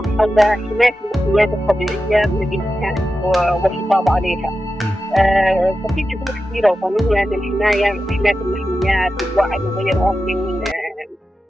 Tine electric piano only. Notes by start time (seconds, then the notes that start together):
Already playing: E3 A3 C#4 E4 F#4 A4 C#5
0.04 C#4 A4
1.13 D3 A3 C#4 F#4 C#5
1.86 F#4 D5
2.24 C#3 D3 A3
2.60 A4 E5
2.96 F#4 D5
3.70 F#3 A3 D4 A4
5.16 F#3 A3 D4
6.98 G3 B3 C#4 A4
7.34 B3 G4
8.08 G3 B3 C#4 A4
9.17 E4 B4
9.90 E3 A3 C#4 E4 C#5
10.63 C#4 A4